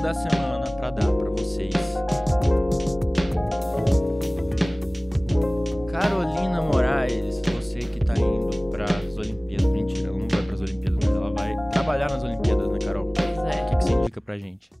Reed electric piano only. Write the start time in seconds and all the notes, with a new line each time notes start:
Already playing: A#2 G#3 C#4 D#4 C5 G#5
0.16 F5
0.31 F5
0.51 C#5
0.97 G#3 D#4
1.02 F4 F#4
1.06 A#4 C5
1.74 C5 F5
1.95 C5 F#5
2.08 D#5 G#5
2.31 C5 F5
2.40 F#3 C#4
2.44 F4 G#4
2.49 A#4 C5
3.37 D#5 G#5
3.52 C5 F5
3.73 G#4 C#5
3.83 B2 F#3
3.88 C#4 D#4
3.94 A#4
5.26 A#2 F3
5.30 C#4 D#4
5.35 G#4 B4
5.43 C5
6.03 F5 A#5
6.23 D#5 G#5
6.36 C5 F5
6.58 A#4 D#5
6.68 G#3 D#4
6.72 F4 F#4
6.76 A#4 C5
8.11 F#3 C#4
8.16 F4 G#4 A#4
8.22 C5
9.54 B2 F#3
9.59 C#4 D#4
9.64 A#4
10.96 A#2 G#3
11.01 C#4 D#4
11.07 C5
11.37 G#5
11.58 F5
11.73 F5
11.94 C#5
12.40 G#3 D#4
12.44 F4 F#4
12.48 A#4 C5
13.16 C5 F5
13.38 C5 F#5
13.50 D#5 G#5
13.73 C5 F5
13.81 F#3 C#4
13.86 F4 G#4
13.90 A#4 C5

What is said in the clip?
da semana para dar para vocês. Carolina Moraes, você que tá indo para as Olimpíadas. Mentira, ela não vai para as Olimpíadas, mas ela vai trabalhar nas Olimpíadas, né, Carol? Pois é. O que, que você indica pra gente?